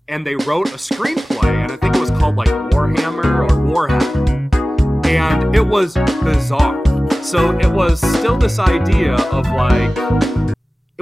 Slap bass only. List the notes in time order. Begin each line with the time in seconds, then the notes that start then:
1.43 G#1
1.82 G#1
2.08 G#1
2.20 G#2
2.72 G#1
3.23 C#2
3.49 C#2
3.89 C#2
4.14 C#2
4.27 C#3
4.78 C#2
5.04 D#2
5.30 B1
5.96 B1
6.21 B1
6.34 B2
6.85 C#2
7.37 A1
7.63 A1
8.02 A1
8.28 A1
8.41 A2
8.80 F#2
8.92 A1
9.06 B1
9.32 F#1
9.44 E1
9.58 F#1
9.70 G#1
10.10 G#1
10.36 G#1
10.48 G#2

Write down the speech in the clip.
and they wrote a screenplay, and I think it was called like Warhammer or Warhead, and it was bizarre. So it was still this idea of like, it